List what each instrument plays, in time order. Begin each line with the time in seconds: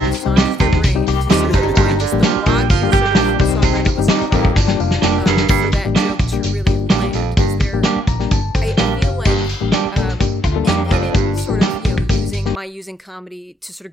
Already playing: fingered electric bass C2, clean electric guitar D#3 C4, reed electric piano G3 C4 D#4 G4
0.03 snare
0.13 closed hi-hat, tambourine
0.26 fingered electric bass C2, reed electric piano G3 C4 D#4 G4
0.37 clean electric guitar G3 C4 D#4 G4, snare, closed hi-hat, tambourine
0.60 fingered electric bass D2, baritone saxophone C3, reed electric piano G3 C4 D#4 G4, kick, closed hi-hat, tambourine
0.73 fingered electric bass D#2, kick, snare
0.83 fingered electric bass C2, kick, closed hi-hat, tambourine
0.95 reed electric piano G3 C4 D#4 G4
1.07 fingered electric bass C2, clean electric guitar A#3 G4, closed hi-hat, tambourine
1.30 fingered electric bass D#2, clean electric guitar G3 A3 C4 D#4 F4 G4, reed electric piano G3 C4 D#4 G4 C5, snare, closed hi-hat, tambourine
1.53 fingered electric bass F#1, baritone saxophone G2, clean electric guitar G3 D#4, kick, closed hi-hat, tambourine
1.75 fingered electric bass G1, baritone saxophone G2, reed electric piano G3 A#3 D4 G4, kick, closed hi-hat, tambourine
1.88 snare
2.00 saxophone section D3 D4, closed hi-hat, tambourine
2.12 fingered electric bass A1, reed electric piano G3 A#3 D4 G4
2.23 saxophone section F3 F4, clean electric guitar G3 A#3 D4 G4, snare, closed hi-hat, tambourine
2.36 muted fingered electric bass stroke
2.46 fingered electric bass A#1, baritone saxophone A#2, saxophone section G3 G4, reed electric piano G3 A#3 D4 G4, kick, closed hi-hat, tambourine
2.58 closed hi-hat
2.70 fingered electric bass G1, saxophone section F3 F4, kick, closed hi-hat, tambourine
2.82 reed electric piano G3 A#3 D4 G4
2.93 fingered electric bass G1, saxophone section G3 G4, clean electric guitar A#3 G4, kick, closed hi-hat, tambourine
3.04 snare
3.15 fingered electric bass A#1, clean electric guitar F3 G3 A#3 D4 G4, reed electric piano G3 A#3 D4 G4, snare, closed hi-hat, tambourine
3.39 fingered electric bass C2, clean electric guitar D#3 C4, reed electric piano G3 C4 D#4 G4, kick, open hi-hat, tambourine
3.62 baritone saxophone C3, kick, closed hi-hat, tambourine
3.74 snare
3.85 kick, closed hi-hat, tambourine
3.98 fingered electric bass G1, reed electric piano G3 C4 D#4 G4
4.08 clean electric guitar G3 C4 D#4 G4, snare, closed hi-hat, tambourine
4.21 muted fingered electric bass stroke, closed hi-hat
4.32 fingered electric bass A1, baritone saxophone F2, reed electric piano G3 C4 D#4 A#4, clean electric guitar A#3 G4, kick, closed hi-hat, tambourine
4.45 kick
4.55 fingered electric bass G1, clean electric guitar F3 D4, kick, snare, tambourine
4.68 reed electric piano G3 A#3 D4 G4, snare
4.80 fingered electric bass F1, reed electric piano D5 F5, tambourine
4.91 snare
5.02 fingered electric bass F1, clean electric guitar G3 A#3 D4 G4, reed electric piano A#4 D5, snare, tambourine
5.26 fingered electric bass F#1, baritone saxophone G2, reed electric piano G4 A#4, snare, tambourine
5.37 snare
5.49 fingered electric bass G1, baritone saxophone G2, reed electric piano G3 A#3 D4 G4, kick, closed hi-hat, tambourine
5.60 snare
5.72 kick, closed hi-hat, tambourine
5.85 fingered electric bass A1, reed electric piano G3 A#3 D4 G4
5.95 clean electric guitar G3 A#3 D4 G4, snare, closed hi-hat, tambourine
6.09 muted fingered electric bass stroke, closed hi-hat
6.19 fingered electric bass A#1, kick, closed hi-hat, tambourine
6.31 reed electric piano G3 A#3 D4 G4, closed hi-hat
6.43 fingered electric bass G1, closed hi-hat, tambourine
6.66 fingered electric bass G1, reed electric piano G3 A#3 D4 G4, kick, closed hi-hat, tambourine
6.90 fingered electric bass A#1, clean electric guitar G3 A#3 D4 G4, snare, closed hi-hat, tambourine
7.02 reed electric piano G3 A#3 D4 G4
7.13 fingered electric bass A#1, baritone saxophone F2, closed hi-hat, tambourine
7.37 fingered electric bass G1, baritone saxophone G2, reed electric piano G3 A#3 D4 G4, kick, closed hi-hat, tambourine
7.60 kick, closed hi-hat, tambourine
7.73 fingered electric bass A1, reed electric piano G3 A#3 D4 G4
7.83 clean electric guitar G3 A#3 D4 G4, snare, closed hi-hat, tambourine
7.96 muted fingered electric bass stroke
8.07 fingered electric bass A#1, reed electric piano A#5, kick, closed hi-hat, tambourine
8.19 reed electric piano G3 A#3 D4 G4, snare
8.31 fingered electric bass G1, reed electric piano A5, kick, closed hi-hat, tambourine
8.54 fingered electric bass G1, reed electric piano A4 C5 G5, kick, closed hi-hat, tambourine
8.66 snare
8.78 fingered electric bass A#1, clean electric guitar G3 A#3 D4 G4, reed electric piano G4 A#4 F5, snare, closed hi-hat, tambourine
9.02 fingered electric bass F#1, reed electric piano G4 F5, kick, closed hi-hat, tambourine
9.25 fingered electric bass G1, baritone saxophone G2, reed electric piano G3 A#3 D4 G4, kick, crash, tambourine
9.37 snare
9.49 closed hi-hat, tambourine
9.61 fingered electric bass A1, reed electric piano G3 A#3 D4 G4
9.72 clean electric guitar G3 A#3 D4 G4, snare, closed hi-hat, tambourine
9.85 muted fingered electric bass stroke
9.96 fingered electric bass A#1, reed electric piano G3 A#3 D4 A4, kick, closed hi-hat, tambourine
10.08 snare
10.20 fingered electric bass G2, reed electric piano G3 A#3 D4 G4, kick, closed hi-hat, tambourine
10.44 fingered electric bass D2, clean electric guitar A3 F4, kick, closed hi-hat, tambourine
10.55 reed electric piano G3 A#3 D4 A4
10.67 fingered electric bass F2, clean electric guitar G3 A#3 D4 G4, snare, closed hi-hat, tambourine
10.90 fingered electric bass F#1, baritone saxophone F2, clean electric guitar F3 D4, reed electric piano G3 A#3 D4 G4, kick, closed hi-hat, tambourine
11.13 fingered electric bass G1, baritone saxophone G2, reed electric piano G3 A#3 D4 G4, kick, closed hi-hat, tambourine
11.37 closed hi-hat, tambourine
11.49 fingered electric bass A1, reed electric piano G3 A#3 D4 G4
11.61 clean electric guitar G3 A#3 D4 G4, snare, closed hi-hat, tambourine
11.74 muted fingered electric bass stroke
11.85 fingered electric bass A#1, reed electric piano G3 A#3 D4 G4, kick, closed hi-hat, tambourine
11.98 kick
12.09 fingered electric bass G1, reed electric piano G3 A#3 D4 G4, kick, closed hi-hat, tambourine
12.33 fingered electric bass G1, closed hi-hat, tambourine
12.45 reed electric piano G3 A#3 D4 G4, snare